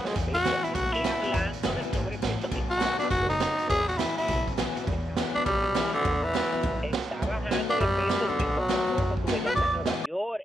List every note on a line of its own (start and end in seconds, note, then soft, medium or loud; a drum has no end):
0.00 0.15 F#2 medium
0.05 0.16 G#3 medium
0.05 snare medium
0.16 0.73 E2 medium
0.16 0.50 E2 medium
0.16 kick loud
0.16 closed hi-hat medium
0.34 0.65 F#4 loud
0.34 closed hi-hat medium
0.45 0.63 E3 medium
0.45 0.64 G#3 medium
0.45 0.64 B3 medium
0.45 0.63 E4 medium
0.45 snare loud
0.45 closed hi-hat medium
0.64 0.75 B3 soft
0.64 0.76 E4 medium
0.64 0.74 E4 medium
0.64 muted upright bass stroke medium
0.64 closed hi-hat medium
0.75 1.09 B1 loud
0.75 1.32 B2 medium
0.75 0.95 F#4 loud
0.75 kick loud
0.75 closed hi-hat loud
0.93 1.51 E4 medium
0.93 closed hi-hat medium
1.04 1.22 E3 medium
1.04 1.23 G#3 medium
1.04 1.23 B3 loud
1.04 1.22 E4 medium
1.04 snare loud
1.04 closed hi-hat medium
1.23 1.35 B3 soft
1.23 1.33 E4 medium
1.23 muted upright bass stroke medium
1.23 closed hi-hat medium
1.34 1.91 E2 medium
1.34 1.47 E2 medium
1.34 kick loud
1.34 closed hi-hat medium
1.53 closed hi-hat medium
1.63 1.79 F#1 medium
1.63 1.81 E3 medium
1.63 1.82 G#3 medium
1.63 1.82 B3 medium
1.63 1.81 E4 loud
1.63 snare loud
1.63 closed hi-hat medium
1.82 1.93 B3 medium
1.82 1.92 E4 medium
1.82 muted upright bass stroke medium
1.82 closed hi-hat medium
1.93 2.09 G#1 medium
1.93 2.21 G#2 medium
1.93 kick loud
1.93 closed hi-hat medium
2.12 muted upright bass stroke medium
2.12 closed hi-hat medium
2.22 2.38 A1 medium
2.22 2.51 A2 medium
2.22 snare loud
2.22 closed hi-hat medium
2.41 muted upright bass stroke medium
2.41 closed hi-hat medium
2.52 2.85 B1 medium
2.52 3.09 B2 loud
2.52 kick loud
2.52 closed hi-hat medium
2.70 2.98 F#4 loud
2.70 closed hi-hat medium
2.80 2.99 D#3 medium
2.80 2.99 A3 medium
2.80 2.99 B3 medium
2.80 2.98 F#4 loud
2.80 snare medium
2.80 closed hi-hat medium
2.99 3.11 B3 medium
2.99 3.10 D4 medium
2.99 3.10 F#4 medium
2.99 muted upright bass stroke medium
2.99 closed hi-hat medium
3.11 3.45 F#1 medium
3.11 3.39 G#2 loud
3.11 3.29 F#4 loud
3.11 kick loud
3.11 closed hi-hat medium
3.30 3.68 D#4 medium
3.30 closed hi-hat medium
3.40 3.69 F#2 medium
3.40 snare loud
3.40 closed hi-hat medium
3.59 muted upright bass stroke medium
3.59 closed hi-hat medium
3.70 4.03 E2 loud
3.70 4.27 E2 loud
3.70 3.88 G#4 loud
3.70 kick loud
3.70 closed hi-hat medium
3.88 4.00 F#4 medium
3.88 closed hi-hat medium
3.98 4.27 E3 medium
3.98 4.28 G#3 medium
3.98 4.28 B3 medium
3.98 4.17 E4 medium
3.98 4.28 E4 loud
3.98 snare loud
3.98 closed hi-hat medium
4.17 4.46 E4 loud
4.17 muted upright bass stroke medium
4.17 closed hi-hat medium
4.28 4.62 B1 medium
4.28 4.85 B2 medium
4.28 kick loud
4.28 closed hi-hat medium
4.47 kick medium
4.47 closed hi-hat medium
4.58 4.76 E3 medium
4.58 4.76 G#3 medium
4.58 4.77 B3 medium
4.58 4.76 E4 loud
4.58 snare loud
4.58 closed hi-hat medium
4.77 4.88 B3 soft
4.77 4.87 E4 medium
4.77 muted upright bass stroke medium
4.77 closed hi-hat medium
4.87 5.21 E2 loud
4.87 5.44 E2 medium
4.87 kick loud
4.87 open hi-hat medium
5.17 5.35 E3 medium
5.17 5.35 G#3 medium
5.17 5.36 B3 medium
5.17 5.34 E4 medium
5.17 snare loud
5.17 open hi-hat medium
5.35 5.47 B3 medium
5.35 5.45 D4 loud
5.35 5.46 E4 medium
5.35 muted upright bass stroke medium
5.46 5.80 B1 medium
5.46 6.03 B2 medium
5.46 5.93 G3 loud
5.46 kick loud
5.46 open hi-hat soft
5.75 5.93 E3 medium
5.75 5.94 G#3 medium
5.75 5.94 B3 loud
5.75 5.93 E4 loud
5.75 snare loud
5.75 open hi-hat medium
5.93 6.25 D3 medium
5.93 6.05 B3 medium
5.93 6.04 E4 medium
5.93 muted upright bass stroke medium
6.05 6.62 E2 loud
6.05 6.39 E2 loud
6.05 kick loud
6.05 open hi-hat medium
6.24 6.81 E3 loud
6.33 6.52 E3 medium
6.33 6.52 G#3 medium
6.33 6.53 B3 medium
6.33 6.51 E4 loud
6.33 snare loud
6.33 open hi-hat soft
6.52 6.64 B3 medium
6.52 6.63 E4 medium
6.52 muted upright bass stroke medium
6.63 6.97 B1 medium
6.63 6.92 G#2 medium
6.63 kick loud
6.63 open hi-hat soft
6.93 7.21 A2 medium
6.93 snare loud
6.93 open hi-hat medium
7.12 muted upright bass stroke medium
7.22 7.56 B1 loud
7.22 7.79 B2 medium
7.22 kick loud
7.22 open hi-hat medium
7.51 7.70 D#3 medium
7.51 7.70 A3 medium
7.51 7.70 B3 medium
7.51 7.69 F#4 loud
7.51 snare loud
7.51 open hi-hat soft
7.70 7.81 B3 medium
7.70 7.80 D4 loud
7.70 7.80 F#4 medium
7.70 muted upright bass stroke medium
7.80 8.14 F#2 medium
7.80 8.37 F#2 medium
7.80 8.30 G3 loud
7.80 kick loud
7.80 open hi-hat medium
8.09 8.28 D#3 medium
8.09 8.28 A3 medium
8.09 8.29 B3 medium
8.09 8.27 F#4 loud
8.09 snare loud
8.09 open hi-hat medium
8.28 8.60 D3 loud
8.28 8.40 B3 soft
8.28 8.39 F#4 medium
8.28 muted upright bass stroke medium
8.39 8.73 B1 loud
8.39 8.96 B2 loud
8.39 kick loud
8.39 open hi-hat medium
8.59 9.15 F#3 loud
8.68 8.87 D#3 medium
8.68 8.87 A3 medium
8.68 8.87 B3 medium
8.68 8.86 F#4 medium
8.68 snare loud
8.68 open hi-hat medium
8.87 8.99 B3 medium
8.87 8.98 F#4 medium
8.87 muted upright bass stroke medium
8.98 9.55 F#2 medium
8.98 9.32 F#2 medium
8.98 kick loud
8.98 open hi-hat medium
9.17 kick medium
9.27 9.45 D#3 medium
9.27 9.46 A3 medium
9.27 9.46 B3 medium
9.27 9.45 F#4 medium
9.27 snare loud
9.27 open hi-hat medium
9.46 9.57 B3 medium
9.46 9.56 F#4 medium
9.46 9.55 B4 loud
9.46 muted upright bass stroke medium
9.55 9.90 E2 loud
9.55 10.06 E2 medium
9.55 9.74 D5 loud
9.55 kick loud
9.55 open hi-hat medium
9.86 10.04 E3 medium
9.86 10.04 G#3 medium
9.86 10.05 B3 loud
9.86 10.04 E4 medium
9.86 snare medium
9.86 open hi-hat soft